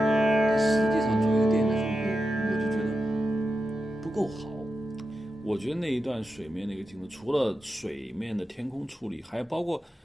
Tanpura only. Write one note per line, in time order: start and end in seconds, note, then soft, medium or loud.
0.00 0.52 D2 medium
0.00 1.07 A2 medium
0.00 1.59 D3 medium
0.52 7.67 D2 medium
1.07 8.22 A2 medium
1.59 8.74 D3 medium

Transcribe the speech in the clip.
但实际上，作为一个电影来说，我我就觉得不够好。我觉得那一段水面那个镜头，除了水面的天空处理，还包括